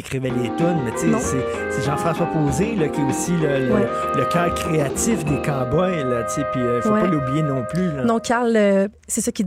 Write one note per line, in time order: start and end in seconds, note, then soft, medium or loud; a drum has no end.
0.29 0.73 D#2 medium
0.29 0.51 A#3 medium
0.29 0.51 C4 medium
0.29 0.51 F4 medium
0.29 0.51 G4 loud
0.29 high bongo medium
0.29 high conga soft
0.29 high timbale medium
0.29 long guiro medium
0.45 0.75 D#4 medium
0.45 0.75 G4 medium
0.45 high bongo soft
0.45 high conga soft
0.45 high timbale medium
0.60 0.83 A#3 medium
0.60 0.83 C4 medium
0.60 0.83 F4 medium
0.60 0.83 G4 medium
0.60 high bongo medium
0.60 high conga loud
0.60 high timbale medium
0.60 low timbale medium
0.60 short guiro medium
0.60 claves medium
0.76 1.19 D#2 medium
0.76 0.91 G4 medium
0.76 0.92 A#4 medium
0.76 high bongo soft
0.76 high conga soft
0.76 short guiro medium
0.91 1.13 A#3 medium
0.91 1.13 C4 medium
0.91 1.13 F4 medium
0.91 1.13 G4 medium
0.91 1.25 G4 medium
0.91 1.26 C5 medium
0.91 high bongo medium
0.91 high conga soft
0.91 high timbale medium
0.91 long guiro medium
1.07 high conga soft
1.07 high timbale medium
1.07 claves medium
1.22 1.95 F2 medium
1.22 1.44 A#3 medium
1.22 1.44 C4 medium
1.22 1.45 F4 medium
1.22 1.45 G4 medium
1.22 1.56 A#4 medium
1.22 1.57 D5 medium
1.22 high bongo soft
1.22 low bongo medium
1.22 high conga medium
1.22 low timbale medium
1.22 short guiro medium
1.38 high bongo soft
1.38 high timbale medium
1.38 short guiro medium
1.54 1.76 G#3 medium
1.54 1.75 C4 medium
1.54 1.76 D#4 medium
1.54 1.76 G4 medium
1.54 1.85 G#4 medium
1.54 1.85 C5 medium
1.54 high bongo medium
1.54 high conga soft
1.54 high timbale medium
1.54 long guiro medium
1.54 claves medium
1.69 high bongo soft
1.69 high conga soft
1.85 2.07 G#3 medium
1.85 2.07 C4 medium
1.85 2.07 D#4 medium
1.85 2.14 F4 medium
1.85 2.07 G4 medium
1.85 2.14 G#4 medium
1.85 high bongo medium
1.85 high conga medium
1.85 high timbale medium
1.85 low timbale medium
1.85 short guiro medium
2.00 2.43 A#1 medium
2.00 high conga soft
2.00 short guiro medium
2.16 2.38 G#3 medium
2.16 2.38 C4 medium
2.16 2.60 D4 medium
2.16 2.38 D4 medium
2.16 2.38 G4 medium
2.16 2.60 G4 medium
2.16 high bongo medium
2.16 high conga soft
2.16 high timbale medium
2.16 claves medium
2.32 high conga soft
2.47 3.19 D#2 medium
2.47 2.69 G#3 medium
2.47 2.69 C4 medium
2.47 2.69 D4 medium
2.47 2.69 G4 medium
2.47 high bongo soft
2.47 low bongo medium
2.47 high conga medium
2.47 high timbale medium
2.47 low timbale medium
2.47 short guiro medium
2.62 high bongo soft
2.62 high conga medium
2.62 high timbale medium
2.62 short guiro medium
2.62 claves medium
2.78 3.00 A#3 medium
2.78 3.00 C4 medium
2.78 3.00 F4 medium
2.78 3.00 G4 loud
2.78 high bongo medium
2.78 high conga soft
2.78 high timbale medium
2.93 3.26 D#4 medium
2.93 3.27 G4 medium
2.93 high bongo soft
2.93 high conga soft
2.93 high timbale medium
3.09 3.31 A#3 medium
3.09 3.31 C4 medium
3.09 3.31 F4 medium
3.09 3.31 G4 medium
3.09 high bongo medium
3.09 high conga loud
3.09 high timbale medium
3.09 low timbale medium
3.09 short guiro medium
3.09 claves medium
3.24 3.68 A#1 medium
3.24 3.40 G4 medium
3.24 3.41 A#4 medium
3.24 high bongo soft
3.24 high conga soft
3.24 short guiro medium
3.40 3.62 A#3 medium
3.40 3.62 C4 medium
3.40 3.62 F4 medium
3.40 3.69 G4 medium
3.40 3.62 G4 medium
3.40 3.70 C5 medium
3.40 high bongo medium
3.40 high conga soft
3.40 high timbale medium
3.40 long guiro medium
3.56 high conga soft
3.56 high timbale medium
3.56 claves medium
3.71 4.43 D#2 medium
3.71 3.93 A#3 medium
3.71 3.93 C4 medium
3.71 3.93 F4 medium
3.71 3.93 G4 medium
3.71 3.88 A#4 medium
3.71 3.90 D5 loud
3.71 high bongo soft
3.71 low bongo medium
3.71 high conga medium
3.71 low timbale medium
3.71 short guiro medium
3.87 4.96 C5 medium
3.87 4.96 D#5 medium
3.87 high bongo soft
3.87 high timbale medium
3.87 short guiro medium
4.02 4.24 A#3 medium
4.02 4.24 C4 medium
4.02 4.24 F4 medium
4.02 4.25 G4 medium
4.02 high bongo medium
4.02 high conga soft
4.02 high timbale medium
4.02 long guiro medium
4.02 claves medium
4.18 high bongo soft
4.18 high conga soft
4.33 4.55 A#3 medium
4.33 4.55 C4 medium
4.33 4.55 F4 medium
4.33 4.55 G4 medium
4.33 high bongo medium
4.33 high conga medium
4.33 high timbale loud
4.33 short guiro medium
4.48 4.92 D#2 medium
4.48 high bongo soft
4.48 high conga soft
4.48 high timbale medium
4.48 short guiro medium
4.64 4.87 A#3 medium
4.64 4.87 C4 medium
4.64 4.87 F4 medium
4.64 4.87 G4 loud
4.64 high bongo medium
4.64 high conga soft
4.64 low timbale medium
4.64 long guiro medium
4.64 claves medium
4.80 high bongo medium
4.80 high conga soft
4.80 low timbale medium
4.90 high bongo medium
4.95 5.23 D#2 medium
4.95 5.17 A#3 medium
4.95 5.17 C4 medium
4.95 5.18 F4 medium
4.95 5.18 G4 loud
4.95 high conga medium
4.95 short guiro medium
5.00 low bongo medium
5.11 low bongo medium
5.11 high conga medium
5.11 low timbale loud
5.11 short guiro medium
5.11 claves medium
5.24 8.51 D#2 medium
5.24 8.49 A#3 medium
5.24 8.50 C4 medium
5.24 8.52 F4 medium
5.24 8.51 C5 medium
5.24 8.52 D#5 medium
5.24 low bongo medium
5.24 low conga loud
5.24 low timbale medium
5.24 long guiro medium
5.24 claves loud
5.29 8.53 G4 medium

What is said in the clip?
écrivait les tunes, mais tu sais, c'est- Jean-François Posé, là, qui est aussi le, le, Ouais. le- le cœur créatif des cowboys, là, tu sais, puis il faut Ouais. pas l'oublier non plus, là. Non, Carl, euh, c'est ce qu'il